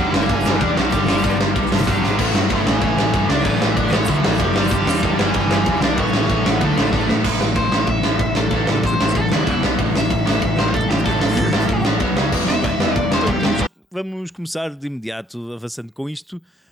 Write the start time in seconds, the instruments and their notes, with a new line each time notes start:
Already playing: picked electric bass E1
0.00 overdriven electric guitar G2 D3 G3
0.11 picked electric bass G1, overdriven electric guitar G2 D3, lead electric guitar E3 E4, snare
0.15 overdriven electric guitar G3
0.26 picked electric bass G1, lead electric guitar E3 E4, overdriven electric guitar G3, kick, ride
0.30 overdriven electric guitar G2 D3
0.45 picked electric bass G1, overdriven electric guitar G2 D3 G3, snare
0.60 picked electric bass E2, overdriven electric guitar G2 D3 G3, lead electric guitar D4 D5, kick, ride
0.75 picked electric bass B1, overdriven electric guitar G2 D3 G3, lead electric guitar F#3 F#4, snare
0.92 picked electric bass G1, overdriven electric guitar G2 D3 G3, lead electric guitar G3 G4, kick, ride
1.08 picked electric bass G1, overdriven electric guitar G2 D3 G3, snare
1.24 picked electric bass G1, overdriven electric guitar G2 D3 G3, kick, ride
1.39 picked electric bass G1, overdriven electric guitar G2 D3 G3, snare
1.55 picked electric bass B1, overdriven electric guitar G2 D3 G3, kick, ride
1.71 picked electric bass G1, overdriven electric guitar G2 D3 G3, snare
1.87 picked electric bass G1, overdriven electric guitar G2 D3 G3, lead electric guitar F#3 F#4, kick, ride
2.03 picked electric bass G#1, overdriven electric guitar G2 D3 G3, snare
2.18 picked electric bass A1, overdriven electric guitar A2 E3 A3, lead electric guitar F#3 F#4, kick, crash
2.34 picked electric bass G2, overdriven electric guitar A2 E3 A3, snare
2.50 picked electric bass G1, overdriven electric guitar A2 E3 A3, kick, ride
2.66 picked electric bass A1, overdriven electric guitar A2 E3 A3, lead electric guitar E3 E4, snare
2.81 picked electric bass A1, overdriven electric guitar A2 E3 A3, lead electric guitar E3 E4, kick, ride
2.97 picked electric bass A1, overdriven electric guitar A2 E3 A3, snare
3.13 picked electric bass G2, overdriven electric guitar A2 E3 A3, kick, ride
3.29 picked electric bass C#2, overdriven electric guitar A2 E3 A3, lead electric guitar D4 D5, snare
3.45 picked electric bass A1, overdriven electric guitar A2 E3 A3, lead electric guitar E3 E4, kick, ride
3.60 picked electric bass A1, overdriven electric guitar A2 E3 A3, snare
3.75 picked electric bass A1, overdriven electric guitar A2 E3 A3, lead electric guitar D4 D5, kick, ride
3.92 picked electric bass A1, overdriven electric guitar A2 E3 A3, lead electric guitar C#4 C#5, snare
4.08 picked electric bass D2, overdriven electric guitar A2 E3 A3, lead electric guitar E3 E4, kick, ride
4.23 picked electric bass A1, overdriven electric guitar A2 E3 A3, snare
4.39 picked electric bass F#1, overdriven electric guitar A2 E3 A3, lead electric guitar G3 G4, kick, ride
4.55 picked electric bass G1, overdriven electric guitar G2 D3 G3, snare
4.71 picked electric bass G1, overdriven electric guitar G2 D3 G3, lead electric guitar G3 G4, kick, ride
4.86 picked electric bass E2, overdriven electric guitar G2 D3 G3, snare
5.03 picked electric bass E1, overdriven electric guitar G2 D3 G3, kick, ride
5.18 picked electric bass G1, overdriven electric guitar G2 D3 G3, lead electric guitar E3 E4, snare
5.33 picked electric bass G1, overdriven electric guitar G2 D3 G3, lead electric guitar E3 E4, kick, ride
5.49 picked electric bass G1, overdriven electric guitar G2 D3 G3, snare
5.65 picked electric bass E2, overdriven electric guitar G2 D3 G3, kick, ride
5.81 picked electric bass B1, overdriven electric guitar G2 D3 G3, lead electric guitar D4 D5, snare
5.97 picked electric bass A1, overdriven electric guitar A2 E3 A3, lead electric guitar C#4 C#5, kick, ride
6.13 picked electric bass A1, overdriven electric guitar A2 E3 A3, snare
6.29 picked electric bass A1, overdriven electric guitar A2 E3 A3, kick, ride
6.44 picked electric bass A1, overdriven electric guitar A2 E3 A3, snare
6.49 lead electric guitar B3 B4
6.61 picked electric bass D2, overdriven electric guitar A2 E3 A3, kick, ride
6.65 lead electric guitar A3 A4
6.76 picked electric bass A1, overdriven electric guitar A2 E3 A3, snare
6.92 picked electric bass A1, overdriven electric guitar A2 E3 A3, kick, snare
7.08 picked electric bass A2, overdriven electric guitar A2 E3 A3, snare
7.23 picked electric bass A1, overdriven electric guitar A2 E3 A3, kick, crash
7.40 picked electric bass A1, overdriven electric guitar A2 E3, snare
7.55 picked electric bass A1, overdriven electric guitar A2 E3, lead electric guitar C5, kick, ride
7.71 picked electric bass A1, overdriven electric guitar A2 E3 A3, snare
7.87 picked electric bass A1, overdriven electric guitar A2 E3, lead electric guitar E5, kick, ride
8.03 picked electric bass A1, overdriven electric guitar A2 E3 A3, snare
8.19 picked electric bass A1, overdriven electric guitar A2 E3, kick, ride
8.35 picked electric bass A1, overdriven electric guitar A2 E3, lead electric guitar A4, snare
8.51 picked electric bass A1, overdriven electric guitar A2 E3 A3, kick, ride
8.67 picked electric bass A1, overdriven electric guitar A2 E3, snare
8.83 picked electric bass A1, overdriven electric guitar A2 E3, lead electric guitar C5, kick, ride
9.00 picked electric bass A1, overdriven electric guitar A2 E3 A3, snare
9.15 picked electric bass A1, overdriven electric guitar A2 E3, lead electric guitar A4, kick, ride
9.31 picked electric bass D#2, overdriven electric guitar A2 E3 A3, lead electric guitar E4, snare
9.47 picked electric bass E1, overdriven electric guitar E2 B2 E3, kick, ride
9.63 picked electric bass B1, overdriven electric guitar B2 F#3 B3, snare
9.79 picked electric bass A1, overdriven electric guitar A2 E3 A3, kick, ride
9.95 picked electric bass A1, overdriven electric guitar A2 E3, lead electric guitar E5, snare
10.10 picked electric bass A1, overdriven electric guitar A2 E3, kick, ride
10.26 picked electric bass A1, overdriven electric guitar A2 E3 A3, snare
10.42 picked electric bass A1, overdriven electric guitar A2 E3, kick, ride
10.58 picked electric bass A1, overdriven electric guitar A2 E3 A3, lead electric guitar C5, snare
10.74 picked electric bass A1, overdriven electric guitar A2 E3, lead electric guitar A4, kick, ride
10.89 picked electric bass A1, overdriven electric guitar A2 E3, lead electric guitar G4, snare
11.04 picked electric bass A1, overdriven electric guitar A2 E3 A3, lead electric guitar A4, kick, ride
11.21 picked electric bass A1, overdriven electric guitar A2 E3, lead electric guitar A4, snare
11.37 picked electric bass A1, overdriven electric guitar A2 E3, kick, ride
11.53 picked electric bass A1, overdriven electric guitar A2 E3 A3, snare
11.68 picked electric bass A1, overdriven electric guitar A2 E3, kick, ride
11.85 picked electric bass A1, overdriven electric guitar A2 E3 A3, snare
12.00 picked electric bass B1, overdriven electric guitar B2 F#3 B3, kick, ride
12.17 picked electric bass C#2, overdriven electric guitar C#3 G#3 C#4, snare
12.32 picked electric bass E1, overdriven electric guitar E2 B2 E3, kick, crash
12.48 picked electric bass E1, overdriven electric guitar E2 B2, lead electric guitar E5, snare
12.64 picked electric bass E1, overdriven electric guitar E2 B2, kick, ride
12.80 picked electric bass E1, overdriven electric guitar E2 B2 E3, snare
12.93 picked electric bass E1, overdriven electric guitar E2 B2, lead electric guitar D5, kick, ride
13.12 picked electric bass E1, overdriven electric guitar E2 B2 E3, lead electric guitar C5, snare
13.27 picked electric bass E1, overdriven electric guitar E2 B2, lead electric guitar G4, kick, ride
13.43 picked electric bass E1, overdriven electric guitar E2 B2, lead electric guitar G4, snare
13.59 picked electric bass E1, overdriven electric guitar E2 B2 E3, lead electric guitar G4, kick, ride